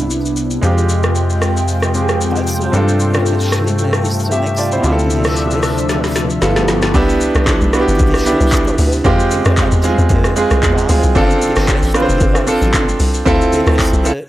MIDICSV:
0, 0, Header, 1, 6, 480
1, 0, Start_track
1, 0, Key_signature, 0, "major"
1, 0, Tempo, 526316
1, 575, Time_signature, 4, 2, 24, 8
1, 12899, End_track
2, 0, Start_track
2, 0, Title_t, "Grand piano"
2, 0, Program_c, 0, 0
2, 0, Control_c, 0, 64, 127
2, 0, Note_on_c, 0, 59, 77
2, 0, Note_on_c, 0, 62, 69
2, 0, Note_on_c, 0, 64, 68
2, 0, Note_on_c, 0, 67, 85
2, 531, Note_off_c, 0, 59, 0
2, 536, Note_off_c, 0, 62, 0
2, 542, Note_off_c, 0, 64, 0
2, 560, Note_on_c, 0, 56, 76
2, 571, Note_on_c, 0, 60, 67
2, 576, Note_off_c, 0, 67, 0
2, 583, Note_on_c, 0, 65, 68
2, 585, Control_c, 0, 64, 0
2, 594, Note_on_c, 0, 67, 87
2, 750, Control_c, 0, 64, 127
2, 1743, Note_off_c, 0, 56, 0
2, 1748, Note_off_c, 0, 60, 0
2, 1755, Note_off_c, 0, 65, 0
2, 1760, Note_off_c, 0, 67, 0
2, 1769, Note_on_c, 0, 56, 56
2, 1774, Note_on_c, 0, 60, 52
2, 1780, Note_on_c, 0, 65, 52
2, 1784, Note_on_c, 0, 67, 49
2, 1843, Note_off_c, 0, 67, 0
2, 1843, Note_on_c, 0, 68, 61
2, 2466, Note_off_c, 0, 60, 0
2, 2479, Note_on_c, 0, 60, 77
2, 2488, Note_off_c, 0, 65, 0
2, 2491, Note_on_c, 0, 62, 69
2, 2492, Note_off_c, 0, 56, 0
2, 2502, Note_on_c, 0, 65, 72
2, 2507, Control_c, 0, 64, 0
2, 2513, Note_on_c, 0, 69, 84
2, 2529, Note_off_c, 0, 68, 0
2, 2683, Control_c, 0, 64, 127
2, 3909, Note_off_c, 0, 65, 0
2, 3915, Note_off_c, 0, 69, 0
2, 3936, Note_on_c, 0, 76, 67
2, 3943, Note_on_c, 0, 67, 53
2, 4163, Note_off_c, 0, 76, 0
2, 4167, Note_off_c, 0, 67, 0
2, 4175, Note_on_c, 0, 74, 70
2, 4181, Note_on_c, 0, 65, 60
2, 4300, Note_off_c, 0, 74, 0
2, 4303, Note_off_c, 0, 65, 0
2, 4310, Note_on_c, 0, 72, 64
2, 4315, Note_on_c, 0, 64, 56
2, 4370, Note_off_c, 0, 60, 0
2, 4376, Note_off_c, 0, 62, 0
2, 4396, Note_off_c, 0, 64, 0
2, 4399, Note_on_c, 0, 60, 76
2, 4410, Note_on_c, 0, 64, 73
2, 4421, Note_on_c, 0, 65, 73
2, 4425, Control_c, 0, 64, 0
2, 4432, Note_on_c, 0, 67, 69
2, 4487, Note_off_c, 0, 67, 0
2, 4490, Note_on_c, 0, 69, 84
2, 4536, Note_off_c, 0, 72, 0
2, 4609, Control_c, 0, 64, 127
2, 5818, Note_off_c, 0, 60, 0
2, 5823, Note_off_c, 0, 64, 0
2, 5829, Note_off_c, 0, 65, 0
2, 5848, Note_on_c, 0, 59, 71
2, 5850, Note_off_c, 0, 69, 0
2, 5853, Note_on_c, 0, 64, 66
2, 5859, Note_on_c, 0, 65, 67
2, 5864, Note_on_c, 0, 69, 79
2, 5865, Control_c, 0, 64, 0
2, 6005, Control_c, 0, 64, 127
2, 6316, Note_off_c, 0, 59, 0
2, 6326, Note_off_c, 0, 64, 0
2, 6330, Note_on_c, 0, 59, 118
2, 6335, Note_on_c, 0, 62, 111
2, 6337, Note_off_c, 0, 65, 0
2, 6339, Note_off_c, 0, 69, 0
2, 6340, Note_on_c, 0, 64, 108
2, 6344, Control_c, 0, 64, 0
2, 6345, Note_on_c, 0, 67, 127
2, 6487, Control_c, 0, 64, 127
2, 6918, Note_off_c, 0, 59, 0
2, 6920, Note_off_c, 0, 62, 0
2, 6923, Note_off_c, 0, 64, 0
2, 6925, Note_off_c, 0, 67, 0
2, 7049, Note_on_c, 0, 59, 90
2, 7055, Note_on_c, 0, 62, 83
2, 7060, Note_on_c, 0, 64, 81
2, 7066, Note_on_c, 0, 66, 80
2, 7122, Note_on_c, 0, 67, 100
2, 7123, Note_off_c, 0, 66, 0
2, 7446, Note_off_c, 0, 59, 0
2, 7448, Note_off_c, 0, 62, 0
2, 7451, Note_off_c, 0, 64, 0
2, 7482, Note_off_c, 0, 67, 0
2, 7528, Note_on_c, 0, 59, 93
2, 7533, Note_on_c, 0, 62, 81
2, 7538, Note_on_c, 0, 64, 84
2, 7543, Note_on_c, 0, 67, 98
2, 8117, Note_off_c, 0, 59, 0
2, 8119, Note_off_c, 0, 62, 0
2, 8122, Note_off_c, 0, 64, 0
2, 8125, Note_off_c, 0, 67, 0
2, 8247, Note_on_c, 0, 56, 114
2, 8252, Note_on_c, 0, 60, 112
2, 8259, Note_on_c, 0, 65, 112
2, 8263, Note_on_c, 0, 67, 127
2, 8265, Control_c, 0, 64, 0
2, 8408, Control_c, 0, 64, 127
2, 8836, Note_off_c, 0, 56, 0
2, 8839, Note_off_c, 0, 60, 0
2, 8842, Note_off_c, 0, 65, 0
2, 8844, Note_off_c, 0, 67, 0
2, 8970, Note_on_c, 0, 56, 92
2, 8974, Note_on_c, 0, 60, 81
2, 8979, Note_on_c, 0, 65, 84
2, 8985, Note_on_c, 0, 68, 97
2, 9366, Note_off_c, 0, 56, 0
2, 9368, Note_off_c, 0, 60, 0
2, 9370, Note_off_c, 0, 65, 0
2, 9373, Note_off_c, 0, 68, 0
2, 9448, Note_on_c, 0, 56, 91
2, 9454, Note_on_c, 0, 60, 87
2, 9461, Note_on_c, 0, 65, 81
2, 9465, Note_on_c, 0, 68, 98
2, 9845, Note_off_c, 0, 56, 0
2, 9848, Note_off_c, 0, 60, 0
2, 9851, Note_off_c, 0, 65, 0
2, 9854, Note_off_c, 0, 68, 0
2, 9928, Note_on_c, 0, 56, 77
2, 9933, Note_on_c, 0, 60, 74
2, 9939, Note_on_c, 0, 65, 76
2, 9944, Note_on_c, 0, 68, 92
2, 10128, Note_off_c, 0, 56, 0
2, 10130, Note_off_c, 0, 60, 0
2, 10134, Note_off_c, 0, 65, 0
2, 10136, Note_off_c, 0, 68, 0
2, 10169, Note_on_c, 0, 60, 121
2, 10174, Note_on_c, 0, 62, 105
2, 10179, Note_on_c, 0, 65, 107
2, 10185, Note_on_c, 0, 69, 127
2, 10186, Control_c, 0, 64, 0
2, 10361, Control_c, 0, 64, 127
2, 10757, Note_off_c, 0, 60, 0
2, 10760, Note_off_c, 0, 62, 0
2, 10762, Note_off_c, 0, 65, 0
2, 10766, Note_off_c, 0, 69, 0
2, 10889, Note_on_c, 0, 60, 89
2, 10894, Note_on_c, 0, 62, 82
2, 10899, Note_on_c, 0, 65, 81
2, 10906, Note_on_c, 0, 71, 83
2, 10963, Note_off_c, 0, 71, 0
2, 10964, Note_on_c, 0, 72, 99
2, 11285, Note_off_c, 0, 60, 0
2, 11288, Note_off_c, 0, 62, 0
2, 11291, Note_off_c, 0, 65, 0
2, 11323, Note_off_c, 0, 72, 0
2, 11369, Note_on_c, 0, 60, 93
2, 11373, Note_on_c, 0, 62, 82
2, 11379, Note_on_c, 0, 65, 86
2, 11384, Note_on_c, 0, 69, 101
2, 11958, Note_off_c, 0, 60, 0
2, 11960, Note_off_c, 0, 62, 0
2, 11962, Note_off_c, 0, 65, 0
2, 11965, Note_off_c, 0, 69, 0
2, 12088, Note_on_c, 0, 60, 122
2, 12094, Note_on_c, 0, 64, 112
2, 12099, Note_on_c, 0, 65, 109
2, 12104, Control_c, 0, 64, 0
2, 12104, Note_on_c, 0, 69, 127
2, 12284, Control_c, 0, 64, 127
2, 12677, Note_off_c, 0, 60, 0
2, 12680, Note_off_c, 0, 64, 0
2, 12682, Note_off_c, 0, 65, 0
2, 12685, Note_off_c, 0, 69, 0
2, 12809, Note_on_c, 0, 60, 85
2, 12816, Note_on_c, 0, 64, 81
2, 12820, Note_on_c, 0, 65, 82
2, 12825, Note_on_c, 0, 69, 95
2, 12899, Note_off_c, 0, 60, 0
2, 12899, Note_off_c, 0, 64, 0
2, 12899, Note_off_c, 0, 65, 0
2, 12899, Note_off_c, 0, 69, 0
2, 12899, End_track
3, 0, Start_track
3, 0, Title_t, "Analog synth pad"
3, 0, Program_c, 1, 89
3, 0, Note_on_c, 1, 48, 75
3, 0, Note_on_c, 1, 59, 70
3, 0, Note_on_c, 1, 62, 68
3, 0, Note_on_c, 1, 64, 83
3, 551, Note_off_c, 1, 59, 0
3, 555, Note_off_c, 1, 62, 0
3, 556, Note_off_c, 1, 64, 0
3, 576, Note_on_c, 1, 56, 69
3, 577, Note_on_c, 1, 65, 70
3, 577, Note_on_c, 1, 79, 84
3, 2476, Note_off_c, 1, 56, 0
3, 2491, Note_on_c, 1, 57, 71
3, 4379, Note_off_c, 1, 65, 0
3, 4379, Note_off_c, 1, 79, 0
3, 4393, Note_off_c, 1, 57, 0
3, 4412, Note_on_c, 1, 76, 81
3, 4413, Note_on_c, 1, 53, 69
3, 4413, Note_on_c, 1, 62, 71
3, 5818, Note_off_c, 1, 48, 0
3, 5839, Note_off_c, 1, 53, 0
3, 5839, Note_off_c, 1, 62, 0
3, 5839, Note_off_c, 1, 76, 0
3, 5852, Note_on_c, 1, 59, 66
3, 5853, Note_on_c, 1, 53, 73
3, 5853, Note_on_c, 1, 57, 65
3, 5853, Note_on_c, 1, 67, 80
3, 6329, Note_off_c, 1, 53, 0
3, 6329, Note_off_c, 1, 57, 0
3, 6329, Note_off_c, 1, 59, 0
3, 6329, Note_off_c, 1, 67, 0
3, 12899, End_track
4, 0, Start_track
4, 0, Title_t, "Analog synth bass"
4, 0, Program_c, 2, 38
4, 0, Note_on_c, 2, 36, 84
4, 537, Note_off_c, 2, 36, 0
4, 574, Note_on_c, 2, 41, 83
4, 2458, Note_off_c, 2, 41, 0
4, 2492, Note_on_c, 2, 43, 83
4, 4377, Note_off_c, 2, 43, 0
4, 4413, Note_on_c, 2, 38, 84
4, 5825, Note_off_c, 2, 38, 0
4, 5853, Note_on_c, 2, 31, 81
4, 6324, Note_off_c, 2, 31, 0
4, 12899, End_track
5, 0, Start_track
5, 0, Title_t, "Log drum bass"
5, 0, Program_c, 3, 39
5, 6334, Note_on_c, 3, 36, 108
5, 6661, Note_off_c, 3, 36, 0
5, 6705, Note_on_c, 3, 36, 93
5, 6916, Note_off_c, 3, 36, 0
5, 6946, Note_on_c, 3, 35, 89
5, 7157, Note_off_c, 3, 35, 0
5, 7187, Note_on_c, 3, 31, 88
5, 7282, Note_off_c, 3, 31, 0
5, 7293, Note_on_c, 3, 35, 101
5, 7621, Note_off_c, 3, 35, 0
5, 7666, Note_on_c, 3, 36, 93
5, 7972, Note_off_c, 3, 36, 0
5, 8013, Note_on_c, 3, 38, 90
5, 8224, Note_off_c, 3, 38, 0
5, 8252, Note_on_c, 3, 41, 102
5, 8580, Note_off_c, 3, 41, 0
5, 8626, Note_on_c, 3, 41, 102
5, 8837, Note_off_c, 3, 41, 0
5, 8866, Note_on_c, 3, 40, 97
5, 9077, Note_off_c, 3, 40, 0
5, 9106, Note_on_c, 3, 40, 95
5, 9201, Note_off_c, 3, 40, 0
5, 9213, Note_on_c, 3, 41, 101
5, 9541, Note_off_c, 3, 41, 0
5, 9586, Note_on_c, 3, 36, 100
5, 9681, Note_off_c, 3, 36, 0
5, 9695, Note_on_c, 3, 40, 100
5, 9906, Note_off_c, 3, 40, 0
5, 9936, Note_on_c, 3, 38, 101
5, 10051, Note_off_c, 3, 38, 0
5, 10067, Note_on_c, 3, 36, 98
5, 10162, Note_off_c, 3, 36, 0
5, 10174, Note_on_c, 3, 31, 117
5, 10501, Note_off_c, 3, 31, 0
5, 10547, Note_on_c, 3, 31, 98
5, 10758, Note_off_c, 3, 31, 0
5, 10787, Note_on_c, 3, 33, 92
5, 10998, Note_off_c, 3, 33, 0
5, 11027, Note_on_c, 3, 29, 94
5, 11122, Note_off_c, 3, 29, 0
5, 11134, Note_on_c, 3, 31, 109
5, 11461, Note_off_c, 3, 31, 0
5, 11506, Note_on_c, 3, 33, 93
5, 11812, Note_off_c, 3, 33, 0
5, 11855, Note_on_c, 3, 36, 88
5, 12066, Note_off_c, 3, 36, 0
5, 12095, Note_on_c, 3, 38, 105
5, 12422, Note_off_c, 3, 38, 0
5, 12465, Note_on_c, 3, 38, 98
5, 12676, Note_off_c, 3, 38, 0
5, 12704, Note_on_c, 3, 36, 95
5, 12899, Note_off_c, 3, 36, 0
5, 12899, End_track
6, 0, Start_track
6, 0, Title_t, "Drums"
6, 97, Note_on_c, 9, 82, 80
6, 188, Note_off_c, 9, 82, 0
6, 231, Note_on_c, 9, 82, 53
6, 323, Note_off_c, 9, 82, 0
6, 332, Note_on_c, 9, 82, 83
6, 423, Note_off_c, 9, 82, 0
6, 460, Note_on_c, 9, 82, 52
6, 552, Note_off_c, 9, 82, 0
6, 574, Note_on_c, 9, 82, 71
6, 665, Note_off_c, 9, 82, 0
6, 710, Note_on_c, 9, 82, 52
6, 801, Note_off_c, 9, 82, 0
6, 813, Note_on_c, 9, 82, 82
6, 904, Note_off_c, 9, 82, 0
6, 940, Note_on_c, 9, 82, 43
6, 947, Note_on_c, 9, 37, 95
6, 1032, Note_off_c, 9, 82, 0
6, 1039, Note_off_c, 9, 37, 0
6, 1051, Note_on_c, 9, 82, 64
6, 1142, Note_off_c, 9, 82, 0
6, 1184, Note_on_c, 9, 82, 57
6, 1275, Note_off_c, 9, 82, 0
6, 1292, Note_on_c, 9, 37, 84
6, 1293, Note_on_c, 9, 82, 76
6, 1383, Note_off_c, 9, 37, 0
6, 1385, Note_off_c, 9, 82, 0
6, 1430, Note_on_c, 9, 82, 54
6, 1521, Note_off_c, 9, 82, 0
6, 1532, Note_on_c, 9, 82, 73
6, 1624, Note_off_c, 9, 82, 0
6, 1664, Note_on_c, 9, 37, 90
6, 1668, Note_on_c, 9, 82, 56
6, 1755, Note_off_c, 9, 37, 0
6, 1759, Note_off_c, 9, 82, 0
6, 1772, Note_on_c, 9, 82, 93
6, 1863, Note_off_c, 9, 82, 0
6, 1904, Note_on_c, 9, 82, 46
6, 1907, Note_on_c, 9, 37, 91
6, 1996, Note_off_c, 9, 82, 0
6, 1998, Note_off_c, 9, 37, 0
6, 2016, Note_on_c, 9, 82, 83
6, 2107, Note_off_c, 9, 82, 0
6, 2150, Note_on_c, 9, 82, 51
6, 2241, Note_off_c, 9, 82, 0
6, 2252, Note_on_c, 9, 82, 84
6, 2343, Note_off_c, 9, 82, 0
6, 2380, Note_on_c, 9, 82, 52
6, 2471, Note_off_c, 9, 82, 0
6, 2493, Note_on_c, 9, 82, 68
6, 2585, Note_off_c, 9, 82, 0
6, 2630, Note_on_c, 9, 82, 50
6, 2721, Note_off_c, 9, 82, 0
6, 2733, Note_on_c, 9, 82, 87
6, 2824, Note_off_c, 9, 82, 0
6, 2862, Note_on_c, 9, 82, 45
6, 2869, Note_on_c, 9, 37, 95
6, 2953, Note_off_c, 9, 82, 0
6, 2960, Note_off_c, 9, 37, 0
6, 2972, Note_on_c, 9, 82, 67
6, 3063, Note_off_c, 9, 82, 0
6, 3105, Note_on_c, 9, 82, 54
6, 3197, Note_off_c, 9, 82, 0
6, 3213, Note_on_c, 9, 37, 85
6, 3214, Note_on_c, 9, 82, 75
6, 3304, Note_off_c, 9, 37, 0
6, 3306, Note_off_c, 9, 82, 0
6, 3350, Note_on_c, 9, 82, 54
6, 3441, Note_off_c, 9, 82, 0
6, 3451, Note_on_c, 9, 82, 72
6, 3542, Note_off_c, 9, 82, 0
6, 3584, Note_on_c, 9, 37, 85
6, 3588, Note_on_c, 9, 82, 57
6, 3675, Note_off_c, 9, 37, 0
6, 3679, Note_off_c, 9, 82, 0
6, 3692, Note_on_c, 9, 82, 90
6, 3783, Note_off_c, 9, 82, 0
6, 3825, Note_on_c, 9, 82, 48
6, 3916, Note_off_c, 9, 82, 0
6, 3935, Note_on_c, 9, 82, 86
6, 4026, Note_off_c, 9, 82, 0
6, 4070, Note_on_c, 9, 82, 52
6, 4162, Note_off_c, 9, 82, 0
6, 4170, Note_on_c, 9, 82, 79
6, 4262, Note_off_c, 9, 82, 0
6, 4301, Note_on_c, 9, 82, 54
6, 4392, Note_off_c, 9, 82, 0
6, 4413, Note_on_c, 9, 82, 70
6, 4504, Note_off_c, 9, 82, 0
6, 4551, Note_on_c, 9, 82, 52
6, 4642, Note_off_c, 9, 82, 0
6, 4653, Note_on_c, 9, 82, 85
6, 4744, Note_off_c, 9, 82, 0
6, 4780, Note_on_c, 9, 82, 43
6, 4787, Note_on_c, 9, 37, 93
6, 4871, Note_off_c, 9, 82, 0
6, 4878, Note_off_c, 9, 37, 0
6, 4890, Note_on_c, 9, 82, 70
6, 4982, Note_off_c, 9, 82, 0
6, 5024, Note_on_c, 9, 82, 54
6, 5115, Note_off_c, 9, 82, 0
6, 5133, Note_on_c, 9, 37, 90
6, 5135, Note_on_c, 9, 82, 76
6, 5225, Note_off_c, 9, 37, 0
6, 5226, Note_off_c, 9, 82, 0
6, 5271, Note_on_c, 9, 82, 53
6, 5362, Note_off_c, 9, 82, 0
6, 5372, Note_on_c, 9, 82, 78
6, 5375, Note_on_c, 9, 38, 51
6, 5463, Note_off_c, 9, 82, 0
6, 5466, Note_off_c, 9, 38, 0
6, 5508, Note_on_c, 9, 38, 49
6, 5509, Note_on_c, 9, 82, 54
6, 5599, Note_off_c, 9, 38, 0
6, 5600, Note_off_c, 9, 82, 0
6, 5615, Note_on_c, 9, 38, 66
6, 5615, Note_on_c, 9, 82, 91
6, 5706, Note_off_c, 9, 82, 0
6, 5707, Note_off_c, 9, 38, 0
6, 5746, Note_on_c, 9, 82, 49
6, 5837, Note_off_c, 9, 82, 0
6, 5854, Note_on_c, 9, 38, 75
6, 5856, Note_on_c, 9, 82, 84
6, 5945, Note_off_c, 9, 38, 0
6, 5947, Note_off_c, 9, 82, 0
6, 5985, Note_on_c, 9, 38, 72
6, 5990, Note_on_c, 9, 82, 52
6, 6077, Note_off_c, 9, 38, 0
6, 6081, Note_off_c, 9, 82, 0
6, 6093, Note_on_c, 9, 82, 83
6, 6095, Note_on_c, 9, 38, 89
6, 6184, Note_off_c, 9, 82, 0
6, 6186, Note_off_c, 9, 38, 0
6, 6220, Note_on_c, 9, 82, 52
6, 6225, Note_on_c, 9, 38, 79
6, 6311, Note_off_c, 9, 82, 0
6, 6316, Note_off_c, 9, 38, 0
6, 6333, Note_on_c, 9, 82, 73
6, 6334, Note_on_c, 9, 36, 117
6, 6424, Note_off_c, 9, 82, 0
6, 6425, Note_off_c, 9, 36, 0
6, 6470, Note_on_c, 9, 82, 58
6, 6561, Note_off_c, 9, 82, 0
6, 6572, Note_on_c, 9, 82, 93
6, 6663, Note_off_c, 9, 82, 0
6, 6701, Note_on_c, 9, 82, 47
6, 6708, Note_on_c, 9, 37, 104
6, 6792, Note_off_c, 9, 82, 0
6, 6800, Note_off_c, 9, 37, 0
6, 6810, Note_on_c, 9, 82, 73
6, 6813, Note_on_c, 9, 36, 98
6, 6815, Note_on_c, 9, 39, 92
6, 6901, Note_off_c, 9, 82, 0
6, 6905, Note_off_c, 9, 36, 0
6, 6907, Note_off_c, 9, 39, 0
6, 6942, Note_on_c, 9, 82, 61
6, 7033, Note_off_c, 9, 82, 0
6, 7052, Note_on_c, 9, 37, 95
6, 7053, Note_on_c, 9, 82, 81
6, 7143, Note_off_c, 9, 37, 0
6, 7144, Note_off_c, 9, 82, 0
6, 7190, Note_on_c, 9, 82, 55
6, 7281, Note_off_c, 9, 82, 0
6, 7289, Note_on_c, 9, 82, 81
6, 7293, Note_on_c, 9, 36, 124
6, 7380, Note_off_c, 9, 82, 0
6, 7384, Note_off_c, 9, 36, 0
6, 7422, Note_on_c, 9, 37, 91
6, 7426, Note_on_c, 9, 82, 59
6, 7514, Note_off_c, 9, 37, 0
6, 7518, Note_off_c, 9, 82, 0
6, 7532, Note_on_c, 9, 82, 97
6, 7623, Note_off_c, 9, 82, 0
6, 7665, Note_on_c, 9, 82, 52
6, 7756, Note_off_c, 9, 82, 0
6, 7774, Note_on_c, 9, 39, 97
6, 7774, Note_on_c, 9, 82, 91
6, 7775, Note_on_c, 9, 36, 97
6, 7865, Note_off_c, 9, 39, 0
6, 7866, Note_off_c, 9, 36, 0
6, 7866, Note_off_c, 9, 82, 0
6, 7910, Note_on_c, 9, 82, 56
6, 8001, Note_off_c, 9, 82, 0
6, 8010, Note_on_c, 9, 46, 71
6, 8010, Note_on_c, 9, 82, 88
6, 8101, Note_off_c, 9, 46, 0
6, 8101, Note_off_c, 9, 82, 0
6, 8137, Note_on_c, 9, 82, 54
6, 8228, Note_off_c, 9, 82, 0
6, 8251, Note_on_c, 9, 82, 76
6, 8252, Note_on_c, 9, 36, 122
6, 8342, Note_off_c, 9, 82, 0
6, 8344, Note_off_c, 9, 36, 0
6, 8387, Note_on_c, 9, 82, 58
6, 8478, Note_off_c, 9, 82, 0
6, 8490, Note_on_c, 9, 82, 96
6, 8582, Note_off_c, 9, 82, 0
6, 8619, Note_on_c, 9, 82, 45
6, 8626, Note_on_c, 9, 37, 101
6, 8710, Note_off_c, 9, 82, 0
6, 8717, Note_off_c, 9, 37, 0
6, 8727, Note_on_c, 9, 82, 70
6, 8733, Note_on_c, 9, 36, 98
6, 8733, Note_on_c, 9, 39, 92
6, 8818, Note_off_c, 9, 82, 0
6, 8824, Note_off_c, 9, 36, 0
6, 8824, Note_off_c, 9, 39, 0
6, 8860, Note_on_c, 9, 82, 61
6, 8951, Note_off_c, 9, 82, 0
6, 8971, Note_on_c, 9, 82, 81
6, 9062, Note_off_c, 9, 82, 0
6, 9108, Note_on_c, 9, 82, 57
6, 9199, Note_off_c, 9, 82, 0
6, 9207, Note_on_c, 9, 82, 80
6, 9213, Note_on_c, 9, 36, 127
6, 9298, Note_off_c, 9, 82, 0
6, 9304, Note_off_c, 9, 36, 0
6, 9341, Note_on_c, 9, 37, 93
6, 9345, Note_on_c, 9, 82, 60
6, 9432, Note_off_c, 9, 37, 0
6, 9436, Note_off_c, 9, 82, 0
6, 9450, Note_on_c, 9, 82, 95
6, 9541, Note_off_c, 9, 82, 0
6, 9584, Note_on_c, 9, 82, 52
6, 9586, Note_on_c, 9, 37, 94
6, 9675, Note_off_c, 9, 82, 0
6, 9677, Note_off_c, 9, 37, 0
6, 9695, Note_on_c, 9, 36, 98
6, 9695, Note_on_c, 9, 39, 93
6, 9696, Note_on_c, 9, 82, 95
6, 9786, Note_off_c, 9, 39, 0
6, 9787, Note_off_c, 9, 36, 0
6, 9787, Note_off_c, 9, 82, 0
6, 9830, Note_on_c, 9, 82, 58
6, 9921, Note_off_c, 9, 82, 0
6, 9932, Note_on_c, 9, 46, 74
6, 9932, Note_on_c, 9, 82, 89
6, 10023, Note_off_c, 9, 46, 0
6, 10023, Note_off_c, 9, 82, 0
6, 10061, Note_on_c, 9, 82, 58
6, 10152, Note_off_c, 9, 82, 0
6, 10173, Note_on_c, 9, 82, 75
6, 10174, Note_on_c, 9, 36, 121
6, 10264, Note_off_c, 9, 82, 0
6, 10265, Note_off_c, 9, 36, 0
6, 10310, Note_on_c, 9, 82, 59
6, 10401, Note_off_c, 9, 82, 0
6, 10412, Note_on_c, 9, 82, 89
6, 10503, Note_off_c, 9, 82, 0
6, 10541, Note_on_c, 9, 82, 48
6, 10548, Note_on_c, 9, 37, 97
6, 10632, Note_off_c, 9, 82, 0
6, 10640, Note_off_c, 9, 37, 0
6, 10652, Note_on_c, 9, 82, 72
6, 10655, Note_on_c, 9, 36, 98
6, 10657, Note_on_c, 9, 39, 96
6, 10743, Note_off_c, 9, 82, 0
6, 10746, Note_off_c, 9, 36, 0
6, 10748, Note_off_c, 9, 39, 0
6, 10785, Note_on_c, 9, 82, 62
6, 10876, Note_off_c, 9, 82, 0
6, 10893, Note_on_c, 9, 37, 95
6, 10895, Note_on_c, 9, 82, 82
6, 10984, Note_off_c, 9, 37, 0
6, 10986, Note_off_c, 9, 82, 0
6, 11030, Note_on_c, 9, 82, 61
6, 11121, Note_off_c, 9, 82, 0
6, 11131, Note_on_c, 9, 82, 82
6, 11135, Note_on_c, 9, 36, 127
6, 11222, Note_off_c, 9, 82, 0
6, 11226, Note_off_c, 9, 36, 0
6, 11263, Note_on_c, 9, 37, 94
6, 11267, Note_on_c, 9, 82, 60
6, 11355, Note_off_c, 9, 37, 0
6, 11359, Note_off_c, 9, 82, 0
6, 11374, Note_on_c, 9, 82, 97
6, 11465, Note_off_c, 9, 82, 0
6, 11506, Note_on_c, 9, 82, 50
6, 11597, Note_off_c, 9, 82, 0
6, 11617, Note_on_c, 9, 36, 93
6, 11617, Note_on_c, 9, 39, 98
6, 11618, Note_on_c, 9, 82, 93
6, 11708, Note_off_c, 9, 36, 0
6, 11709, Note_off_c, 9, 39, 0
6, 11709, Note_off_c, 9, 82, 0
6, 11752, Note_on_c, 9, 82, 53
6, 11844, Note_off_c, 9, 82, 0
6, 11853, Note_on_c, 9, 46, 72
6, 11853, Note_on_c, 9, 82, 92
6, 11944, Note_off_c, 9, 46, 0
6, 11944, Note_off_c, 9, 82, 0
6, 11983, Note_on_c, 9, 82, 58
6, 12074, Note_off_c, 9, 82, 0
6, 12095, Note_on_c, 9, 36, 124
6, 12096, Note_on_c, 9, 82, 75
6, 12186, Note_off_c, 9, 36, 0
6, 12188, Note_off_c, 9, 82, 0
6, 12233, Note_on_c, 9, 82, 57
6, 12324, Note_off_c, 9, 82, 0
6, 12335, Note_on_c, 9, 82, 96
6, 12427, Note_off_c, 9, 82, 0
6, 12463, Note_on_c, 9, 82, 47
6, 12471, Note_on_c, 9, 37, 104
6, 12555, Note_off_c, 9, 82, 0
6, 12562, Note_off_c, 9, 37, 0
6, 12573, Note_on_c, 9, 82, 72
6, 12575, Note_on_c, 9, 36, 103
6, 12578, Note_on_c, 9, 39, 95
6, 12664, Note_off_c, 9, 82, 0
6, 12666, Note_off_c, 9, 36, 0
6, 12669, Note_off_c, 9, 39, 0
6, 12706, Note_on_c, 9, 82, 61
6, 12797, Note_off_c, 9, 82, 0
6, 12817, Note_on_c, 9, 82, 85
6, 12899, Note_off_c, 9, 82, 0
6, 12899, End_track
0, 0, End_of_file